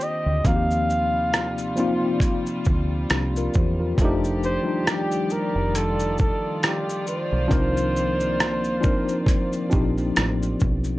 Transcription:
0.00 0.42 D#3 medium
0.00 0.43 C4 medium
0.00 0.42 G4 medium
0.00 0.48 D#5 loud
0.00 shaker soft
0.26 0.42 D2 medium
0.44 1.98 D#2 loud
0.44 3.94 C3 medium
0.44 1.44 F3 medium
0.44 3.94 G3 medium
0.44 1.45 A#3 medium
0.44 1.45 C4 medium
0.44 1.46 D#4 medium
0.44 3.94 F4 medium
0.44 2.22 F5 loud
0.44 kick loud
0.44 closed hi-hat medium
0.44 shaker medium
0.49 0.54 F#4 medium
0.56 1.50 G4 loud
0.71 shaker soft
0.90 shaker soft
1.34 cross-stick loud
1.34 closed hi-hat medium
1.34 shaker medium
1.58 shaker soft
1.76 2.44 F3 medium
1.76 2.45 A#3 medium
1.76 2.45 C4 medium
1.76 2.46 D#4 medium
1.76 shaker soft
1.80 2.46 F4 medium
2.20 kick medium
2.20 closed hi-hat medium
2.20 shaker medium
2.46 shaker soft
2.65 3.04 D2 medium
2.65 kick medium
2.65 shaker soft
3.10 3.48 C2 medium
3.10 3.34 D4 medium
3.10 3.34 G4 medium
3.10 cross-stick loud
3.10 closed hi-hat medium
3.10 shaker medium
3.36 3.55 F4 medium
3.36 3.55 A#4 medium
3.36 shaker soft
3.54 3.93 E2 loud
3.54 3.78 G4 medium
3.54 3.78 C5 medium
3.54 kick medium
3.54 shaker soft
3.80 4.21 F4 medium
3.80 4.21 A#4 medium
3.98 4.57 F1 loud
3.98 10.98 D#3 medium
3.98 4.49 F3 loud
3.98 7.48 G3 medium
3.98 5.73 G4 medium
3.98 10.98 D5 medium
3.98 kick loud
3.98 closed hi-hat medium
3.98 shaker medium
4.02 4.50 A3 loud
4.02 4.50 D4 loud
4.02 4.51 D#4 loud
4.02 4.51 G4 loud
4.24 shaker soft
4.43 4.90 C5 loud
4.43 shaker soft
4.63 5.96 F3 medium
4.63 5.96 G3 medium
4.63 5.97 D4 medium
4.63 5.97 D#4 medium
4.68 5.98 G4 medium
4.87 5.33 G4 loud
4.87 cross-stick loud
4.87 closed hi-hat medium
4.87 shaker medium
5.11 shaker soft
5.30 5.78 A#4 loud
5.30 shaker medium
5.55 6.31 F1 medium
5.74 10.98 F4 medium
5.74 6.19 A4 loud
5.74 closed hi-hat medium
5.74 shaker medium
5.99 shaker soft
6.18 6.66 A4 loud
6.18 kick medium
6.18 shaker soft
6.63 7.07 G4 medium
6.63 cross-stick loud
6.63 closed hi-hat medium
6.63 shaker medium
6.89 shaker soft
7.07 10.12 C5 loud
7.07 shaker medium
7.32 7.49 B1 medium
7.48 8.48 F3 loud
7.48 10.98 A#3 medium
7.48 8.49 C4 medium
7.48 8.49 D4 medium
7.48 8.50 D#4 medium
7.48 kick loud
7.48 closed hi-hat medium
7.48 shaker medium
7.52 9.04 C2 medium
7.52 8.51 A#4 loud
7.77 shaker soft
7.96 shaker soft
8.20 shaker soft
8.40 cross-stick loud
8.40 closed hi-hat medium
8.40 shaker medium
8.64 shaker soft
8.80 9.49 F3 medium
8.80 9.50 C4 medium
8.80 9.50 D4 medium
8.80 9.51 D#4 medium
8.80 kick medium
8.80 shaker medium
8.85 9.52 A#4 loud
9.08 shaker soft
9.26 kick loud
9.26 closed hi-hat medium
9.26 shaker medium
9.53 shaker medium
9.69 10.70 F3 medium
9.69 10.70 C4 medium
9.69 10.71 D4 medium
9.69 10.71 D#4 medium
9.69 kick medium
9.69 shaker soft
9.73 10.10 A#1 loud
9.73 10.72 G4 medium
9.98 shaker soft
10.16 10.54 A1 medium
10.16 cross-stick loud
10.16 closed hi-hat medium
10.16 shaker medium
10.43 shaker soft
10.60 10.98 B1 medium
10.60 kick medium
10.60 shaker soft
10.84 shaker soft

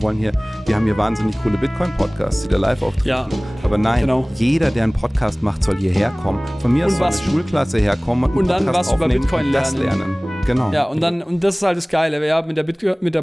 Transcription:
0.00 0.63 B1 medium
0.00 ride medium
0.34 0.68 D#5 loud
0.34 kick loud
0.53 snare soft
0.53 ride medium
0.65 0.98 C#2 medium
0.65 1.32 E3 medium
0.65 1.33 B3 medium
0.65 1.33 D#4 medium
0.65 1.33 G#4 medium
0.65 0.88 C#5 medium
0.65 snare loud
0.65 hi-hat pedal soft
0.65 ride medium
0.87 1.01 B4 loud
1.00 1.31 A#1 loud
1.00 1.32 G#4 medium
1.20 ride medium
1.32 1.96 B1 medium
1.32 2.27 E4 medium
1.32 ride medium
1.85 ride medium
1.99 2.49 G#1 loud
1.99 snare loud
1.99 hi-hat pedal medium
1.99 ride medium
2.31 2.56 E3 medium
2.31 2.56 C#4 medium
2.31 2.57 D4 medium
2.31 2.57 A4 medium
2.31 kick medium
2.51 muted fretless electric bass stroke medium
2.51 kick medium
2.51 snare soft
2.51 ride medium
2.64 3.27 F#1 medium
2.64 ride medium
2.98 kick medium
3.17 ride medium
3.30 3.62 B1 medium
3.30 3.55 F#3 medium
3.30 3.56 A3 medium
3.30 3.56 C4 medium
3.30 3.56 G#4 medium
3.30 snare loud
3.30 hi-hat pedal medium
3.30 ride medium
3.63 4.59 C2 medium
3.63 4.70 F#3 medium
3.63 4.71 A3 medium
3.63 4.71 C4 medium
3.63 4.71 G#4 loud
3.63 kick medium
3.83 ride medium
3.96 kick loud
3.96 ride medium
4.49 ride medium
4.63 5.13 C#2 loud
4.63 snare loud
4.63 hi-hat pedal soft
4.63 ride medium
5.15 kick medium
5.15 ride medium
5.28 5.78 D#2 loud
5.28 ride medium
5.62 5.77 A4 loud
5.62 kick loud
5.81 muted fretless electric bass stroke soft
5.81 ride medium
5.94 6.26 E2 medium
5.94 6.16 G#4 loud
5.94 snare loud
5.94 hi-hat pedal medium
5.94 ride medium
6.14 6.27 F#4 medium
6.26 7.22 C#2 loud
6.26 6.82 E3 medium
6.26 6.82 B3 medium
6.26 6.83 C#4 medium
6.26 6.58 D#4 medium
6.26 6.83 G#4 medium
6.47 ride medium
6.60 7.55 G#4 loud
6.60 ride medium
6.91 7.86 E3 medium
6.91 7.86 B3 medium
6.91 7.87 C#4 medium
6.91 7.87 E4 medium
7.12 ride medium
7.25 7.76 F#2 loud
7.25 snare loud
7.25 hi-hat pedal medium
7.25 ride medium
7.79 muted fretless electric bass stroke soft
7.79 kick medium
7.79 ride medium
7.92 8.55 E2 loud
7.92 ride medium
8.24 8.49 E3 medium
8.24 8.50 G#3 medium
8.24 8.50 D#4 medium
8.24 8.50 F#4 medium
8.24 kick loud
8.28 8.45 B4 medium
8.45 8.57 D#5 medium
8.45 snare soft
8.45 ride medium
8.58 9.08 F#2 loud
8.58 9.14 G#4 medium
8.58 snare loud
8.58 hi-hat pedal soft
8.58 ride medium
8.92 kick medium
9.11 9.80 B4 loud
9.11 kick loud
9.11 ride medium
9.24 9.87 E2 medium
9.24 kick loud
9.24 crash medium
9.77 10.26 C#5 loud
9.77 ride medium
9.90 10.40 F#2 medium
9.90 snare loud
9.90 hi-hat pedal soft
9.90 ride medium
10.22 10.47 E3 medium
10.22 10.48 B3 medium
10.22 10.48 D#4 medium
10.22 10.48 G#4 medium
10.22 10.56 B4 loud
10.43 kick medium
10.43 snare soft
10.43 ride medium
10.56 10.86 G#2 medium
10.56 10.71 D#5 loud
10.56 ride medium

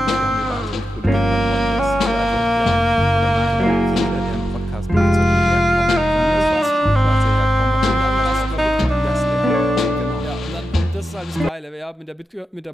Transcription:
0.00 0.99 G1 medium
0.00 1.03 E3 soft
0.00 0.73 C4 medium
0.00 1.05 D4 soft
0.07 brush sweep soft
0.07 snare soft
0.07 hi-hat pedal soft
0.72 snare soft
1.04 2.29 G1 medium
1.04 2.98 F3 soft
1.04 2.99 A#3 soft
1.04 brush sweep soft
1.08 3.00 C#4 soft
1.14 1.81 A#3 medium
1.79 2.08 C#4 medium
2.00 brush sweep soft
2.00 snare soft
2.00 hi-hat pedal soft
2.07 4.62 A#3 medium
2.34 2.63 A#1 soft
2.65 2.95 F1 medium
2.65 snare soft
2.98 4.88 F#1 medium
2.98 brush sweep soft
3.60 4.91 F#3 soft
3.60 4.92 A#3 soft
3.67 4.94 E4 soft
3.67 4.96 G#4 soft
3.96 brush sweep soft
3.96 snare soft
3.96 hi-hat pedal soft
4.90 6.50 F1 medium
4.90 8.79 F3 soft
4.90 brush sweep soft
4.94 8.81 G#3 soft
4.94 5.99 F4 medium
5.00 8.84 G4 soft
5.88 brush sweep soft
5.88 snare soft
5.88 hi-hat pedal soft
5.98 6.64 D#4 medium
6.52 muted upright bass stroke soft
6.62 6.97 D4 medium
6.85 8.76 G#1 medium
6.85 brush sweep soft
6.96 8.52 C4 medium
7.82 brush sweep soft
7.82 snare soft
7.82 hi-hat pedal soft
8.58 8.83 D#4 medium
8.79 10.70 B1 medium
8.79 brush sweep soft
8.79 snare soft
8.90 10.42 D4 medium
9.44 10.73 B3 soft
9.44 10.75 D4 soft
9.50 10.77 A4 soft
9.54 10.79 C#5 soft
9.77 brush sweep soft
9.77 snare soft
9.77 hi-hat pedal soft
10.73 11.49 E2 medium
10.73 brush sweep soft
10.73 snare soft
11.36 11.49 E3 soft
11.40 11.49 D4 soft
11.40 11.49 G#4 soft

